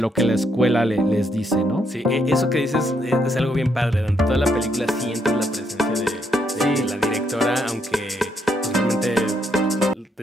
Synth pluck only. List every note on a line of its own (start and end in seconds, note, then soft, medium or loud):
0.17 0.56 G3 medium
0.17 0.56 C4 medium
0.17 0.56 D#4 medium
0.17 0.56 C5 loud
0.60 0.79 G3 medium
0.60 0.79 C4 medium
0.60 0.79 D#4 medium
0.60 0.79 C5 medium
0.98 1.19 G3 medium
0.98 1.19 C4 medium
0.98 1.19 D#4 medium
0.98 1.19 C5 medium
1.51 1.73 G3 medium
1.51 1.73 C4 medium
1.51 1.73 D#4 medium
1.51 1.73 C5 medium
2.05 2.30 C3 medium
2.05 2.30 A#3 medium
2.05 2.30 C4 medium
2.05 2.30 F4 medium
2.05 2.30 C5 medium
2.32 2.53 C3 medium
2.32 2.53 A#3 medium
2.32 2.53 C4 medium
2.32 2.53 F4 medium
2.32 2.53 C5 loud
2.74 2.93 C3 medium
2.74 2.93 A#3 medium
2.74 2.93 C4 medium
2.74 2.93 F4 medium
2.74 2.93 C5 medium
3.12 3.33 C3 medium
3.12 3.33 A#3 medium
3.12 3.33 C4 medium
3.12 3.33 F4 medium
3.12 3.33 C5 medium
4.19 4.40 A3 medium
4.19 4.40 D4 medium
4.19 4.41 F4 medium
4.19 4.41 D5 medium
4.46 4.85 A3 medium
4.46 4.85 D4 medium
4.46 4.85 F4 medium
4.46 4.85 D5 loud
4.88 5.07 A3 medium
4.88 5.07 D4 medium
4.88 5.08 F4 medium
4.88 5.08 D5 medium
5.26 5.48 A3 medium
5.26 5.48 D4 medium
5.26 5.48 F4 medium
5.26 5.48 D5 medium
5.80 6.01 A3 medium
5.80 6.01 D4 medium
5.80 6.01 F4 medium
5.80 6.01 D5 medium
6.34 6.59 B3 medium
6.34 6.59 D4 medium
6.34 6.59 G4 medium
6.34 6.59 D5 medium
6.60 6.82 B3 medium
6.60 6.82 D4 medium
6.60 6.82 G4 medium
6.60 6.82 D5 loud
7.02 7.22 B3 medium
7.02 7.22 D4 medium
7.02 7.22 G4 medium
7.02 7.22 D5 medium
7.40 7.62 B3 medium
7.40 7.62 D4 medium
7.40 7.62 G4 medium
7.40 7.62 D5 medium
8.48 8.69 B3 medium
8.48 8.69 D4 medium
8.48 8.69 G4 medium
8.48 8.69 D5 medium
8.74 9.13 G3 medium
8.74 9.13 C4 medium
8.74 9.13 D#4 medium
8.74 9.13 C5 loud
9.17 9.36 G3 medium
9.17 9.36 C4 medium
9.17 9.36 D#4 medium
9.17 9.36 C5 medium
9.55 9.76 G3 medium
9.55 9.76 C4 medium
9.55 9.76 D#4 medium
9.55 9.76 C5 medium
9.81 9.93 G3 medium
9.81 9.93 C4 medium
9.81 9.93 D#4 medium
9.81 9.93 C5 loud